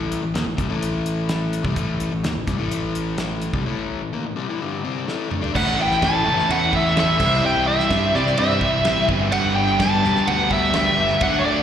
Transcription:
Already playing: A1 A2 E3 A3
0.12 closed hi-hat
0.22 A1 A2 E3
0.34 D#2 D#3 A#3, snare, closed hi-hat
0.46 A1 A2 E3
0.57 C2 C3 G3, kick, closed hi-hat
0.69 A1 A2 E3 A3
0.83 closed hi-hat
1.06 closed hi-hat
1.29 snare, closed hi-hat
1.53 closed hi-hat
1.63 C2 C3 G3, kick
1.76 A1 A2 E3 A3, kick, closed hi-hat
2.00 closed hi-hat
2.12 A1 A2 E3
2.24 D#2 D#3 A#3, snare, closed hi-hat
2.35 A1 A2 E3
2.47 C2 C3 G3, kick, snare, closed hi-hat
2.57 A1 A2 E3 A3
2.72 closed hi-hat
2.95 closed hi-hat
3.18 snare, closed hi-hat
3.42 closed hi-hat
3.53 C2 C3 G3, kick
3.65 A2 E3 A3
4.02 A2 E3
4.13 D#3 A#3
4.26 A2 E3
4.36 C3 G3
4.48 A2 E3
4.61 G2 D3 G3
4.84 C3 G3 C4
5.07 A2 E3 A3, snare
5.30 D3 A3, mid tom
5.41 G3 D4, floor tom
5.52 A1 A2 E3 A3 C#4 E4 C#5, kick, crash
5.56 E3 A3 F#5
5.67 A1
5.76 A3 C#4 E4
5.82 G5
5.91 snare
6.01 A2 E3 A3 C#4 E4 A5, kick, snare, ride bell
6.24 F#1 A3 C#4 E4
6.39 snare
6.47 E2 A2 E3 A3 C#4 E4 F#5, ride bell
6.71 A3 C#4 E4, kick
6.76 E5
6.95 A2 E3 A3 C#4 E4, snare, ride bell
7.00 E5
7.18 C2 C3 E3 G3 C4 E4 C5, kick, crash
7.43 C3 E3 G3 C4 E4 G5
7.56 C2
7.66 G3 C4 E4 E5
7.80 snare
7.89 G2 C3 E3 G3 C4 E4, kick, snare, ride bell
8.13 C3 G3 C4 E4 D5, snare
8.18 C3
8.26 snare
8.38 G2 C3 E3 G3 C4 E4 E5, ride bell
8.59 C2 G3 C4 E4, kick
8.84 A1 C3 E3 G3 C4 E4, snare, ride bell
9.07 G1 G2 D3 G3 B3 C4 D4 G4 G#4 D#5, kick
9.23 B3 G4 D5
9.31 G2 D3 G3 B3 D4 G4 F#5, ride bell
9.45 G1
9.54 G3 B3 D4 G4 G5
9.78 G2 D3 G3 B3 D4 G4 A5, kick, snare, ride bell
10.01 E1 G3 B3 D4 G4, snare
10.06 G2 D3
10.16 snare
10.26 D2 G2 D3 G3 B3 D4 G4 F#5, ride bell
10.49 G3 B3 D4 E5, kick
10.73 G2 D3 G3 B3 D4 G4 E5, snare, ride bell
10.97 G1 G3 B3 D4 G4
11.20 D2 D3 F#3 A3 D4 F#4 D5 F#5, kick, ride bell
11.33 D2
11.39 C#5
11.43 F#3 A3 D4 F#4 D5

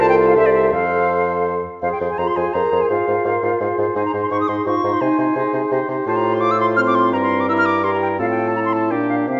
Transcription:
0.00 C2 F4 A4 C5
0.09 G5
0.27 F5
0.36 C2 G4 C5 E5
0.46 D5
0.53 E5
0.72 F2 A4 C5 F5
1.82 F2 G#4 C5 F5
1.92 G5
2.00 F2 G#4 C5
2.10 G#5
2.18 F2 F4 G#4 C5 A#5
2.27 C6
2.36 F2 G#4 C5 G#5
2.54 F2 G#4 A#4 C5 A#5
2.71 F2 G#4 C5
2.81 G#5
2.90 G#2 F4 G#4 C5 F5
3.07 G#2 F4 C5
3.25 G#2 F4 A#4 C5
3.43 G#2 F4 C5
3.60 G#2 F4 G#4 C5
3.78 G#2 F4 C5
3.96 G#2 D#4 C5 G#5
4.05 A#5
4.14 G#2 D#4 C5
4.23 C6
4.31 G#2 D#4 C5 C#6
4.41 D#6
4.48 G#2 D#4 C5 C6
4.66 G#2 D#4 F4 C5 C#6
4.84 G#2 D#4 C5
4.94 C6
5.01 C3 D#4 C5 G#5
5.19 C3 D#4 C5
5.36 C3 D#4 G#4 C5
5.53 C3 D#4 C5
5.71 C3 D#4 G4 C5
5.88 C3 D#4 C5
6.07 A2 F4 C5 A5
6.16 A#5
6.34 C6
6.41 F4 D6
6.51 E6
6.60 C6
6.76 C4 F4 C5 F6
6.87 D6
6.95 C6
7.13 G2 E4 A#4 A#5
7.22 C6
7.40 D6
7.49 E4 A#4 E6
7.58 F6
7.66 D6
7.83 E4 G4 A#4 C6
7.94 A#5
8.02 G5
8.19 A2 C4 F4 A4 F5
8.30 G5
8.48 A5
8.55 E4 A#5
8.65 C6
8.73 A5
8.91 A#2 D4 G4 G5
9.09 F5
9.28 C3 C4 G4 F5

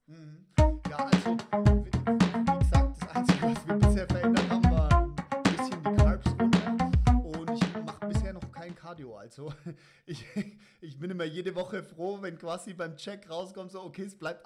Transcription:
0.58 D#4, kick, closed hi-hat
0.85 muted clean electric guitar stroke, closed hi-hat, muted conga
0.99 C#4, closed hi-hat
1.12 snare, clap, closed hi-hat, high conga
1.26 A#3, closed hi-hat
1.39 muted clean electric guitar stroke, closed hi-hat
1.53 G#3
1.65 G#3, kick, closed hi-hat, low conga
1.93 muted clean electric guitar stroke, closed hi-hat, muted conga, low conga
2.07 A#3
2.20 muted clean electric guitar stroke, snare, clap, closed hi-hat, high conga
2.34 A#3
2.47 C#4, closed hi-hat, high conga
2.61 kick
2.75 C#4, kick, closed hi-hat
3.01 muted clean electric guitar stroke, closed hi-hat, muted conga
3.15 B3, closed hi-hat
3.29 snare, clap, closed hi-hat, high conga
3.42 A#3, closed hi-hat
3.56 muted clean electric guitar stroke, closed hi-hat, muted conga
3.70 G#3
3.82 G#3, kick, closed hi-hat, low conga
4.10 muted clean electric guitar stroke, closed hi-hat, muted conga, low conga
4.23 A#3
4.37 muted clean electric guitar stroke, snare, clap, closed hi-hat, high conga
4.51 A#3
4.63 B3, kick, closed hi-hat, high conga
4.77 kick
4.91 F4, kick, closed hi-hat
5.18 muted clean electric guitar stroke, closed hi-hat, muted conga
5.32 C#4, closed hi-hat
5.45 snare, clap, closed hi-hat, high conga
5.58 C4, closed hi-hat
5.72 muted clean electric guitar stroke, closed hi-hat
5.86 G#3
5.98 G#3, kick, closed hi-hat, low conga
6.26 muted clean electric guitar stroke, closed hi-hat, muted conga, low conga
6.40 A#3
6.53 muted clean electric guitar stroke, snare, clap, closed hi-hat, high conga
6.67 A#3
6.79 C4, closed hi-hat, high conga
6.93 kick
7.07 B3, kick, closed hi-hat
7.34 muted clean electric guitar stroke, closed hi-hat, muted conga
7.48 A#3, closed hi-hat
7.61 snare, clap, closed hi-hat, high conga
7.75 A3
7.88 muted clean electric guitar stroke, closed hi-hat
8.02 G#3
8.14 A3, kick, closed hi-hat, low conga
8.42 muted clean electric guitar stroke, closed hi-hat, muted conga, low conga
8.56 C#4
8.69 muted clean electric guitar stroke, snare, clap, closed hi-hat, high conga
8.83 D#4
8.96 C#4, kick, closed hi-hat, high conga
9.10 kick

